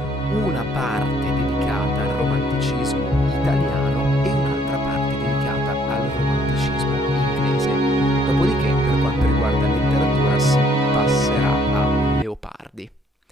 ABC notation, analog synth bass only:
X:1
M:5/4
L:1/8
Q:1/4=98
K:B
V:1 name="Analog synth bass" clef=bass
C, C, C, C, C, C C, C, C, C | C, C, C, C, C, C C, C, C, C | C, C, C, C, C, C C, C, C, C | C, C, C, C, C, C C, C, C, C |]